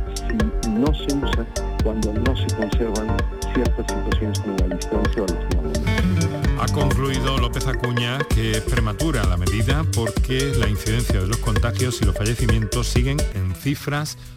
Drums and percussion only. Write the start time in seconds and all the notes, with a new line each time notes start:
0.16 open hi-hat
0.30 low bongo, high woodblock
0.40 kick, cross-stick, high bongo
0.63 open hi-hat
0.86 kick
1.10 open hi-hat, high bongo
1.23 low bongo
1.33 kick, cross-stick, high woodblock
1.56 open hi-hat, high bongo
1.79 kick
2.03 kick, open hi-hat, low bongo
2.16 mid tom, high bongo
2.26 kick, cross-stick
2.39 mid tom
2.49 open hi-hat
2.62 high bongo, high woodblock
2.72 kick
2.85 low bongo
2.95 open hi-hat
3.09 mid tom
3.19 kick, cross-stick, high bongo
3.42 open hi-hat
3.55 cross-stick
3.65 kick, high bongo, low bongo
3.88 open hi-hat, high woodblock
4.12 kick, cross-stick
4.25 high bongo
4.35 open hi-hat
4.48 low bongo
4.58 kick
4.71 high bongo
4.82 open hi-hat
5.05 kick, cross-stick
5.18 high woodblock
5.28 open hi-hat, high bongo, low bongo
5.51 kick
5.75 kick, open hi-hat, high bongo
5.88 mid tom
5.98 kick, cross-stick
6.11 mid tom, low bongo
6.21 open hi-hat
6.34 high bongo
6.44 kick, high woodblock
6.68 open hi-hat
6.81 mid tom, open hi-hat, high bongo
6.91 kick, cross-stick, low bongo
7.14 open hi-hat
7.27 cross-stick, open hi-hat
7.37 kick, high bongo
7.61 open hi-hat
7.74 low bongo, high woodblock
7.84 cross-stick
7.97 cross-stick
8.20 cross-stick
8.31 kick, maracas
8.54 open hi-hat, high bongo, maracas
8.67 low bongo, maracas
8.77 kick, cross-stick, high woodblock, maracas
9.00 open hi-hat, high bongo, maracas
9.14 maracas
9.23 kick, maracas
9.47 kick, open hi-hat, low bongo, maracas
9.60 mid tom, high bongo, maracas
9.70 kick, cross-stick, maracas
9.83 mid tom
9.93 open hi-hat, maracas
10.06 high bongo, high woodblock, maracas
10.16 kick, maracas
10.30 low bongo
10.39 open hi-hat, maracas
10.53 mid tom, maracas
10.63 kick, cross-stick, high bongo, maracas
10.86 open hi-hat, maracas
10.99 open hi-hat, maracas
11.10 kick, high bongo, low bongo, maracas
11.33 open hi-hat, high woodblock, maracas
11.46 maracas
11.56 kick, cross-stick, maracas
11.69 high bongo
11.79 open hi-hat, maracas
11.92 low bongo, maracas
12.03 kick, maracas
12.16 high bongo
12.26 open hi-hat, maracas
12.39 maracas
12.49 kick, cross-stick, maracas
12.62 high woodblock
12.72 open hi-hat, high bongo, low bongo, maracas
12.86 maracas
12.96 kick, maracas
13.18 kick, open hi-hat, high bongo, maracas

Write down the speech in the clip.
si no se usa cuando no se conservan ciertas situaciones como la distancia o las normas. Ha concluido López Acuña que es prematura la medida porque la incidencia de los contagios y los fallecimientos siguen en cifras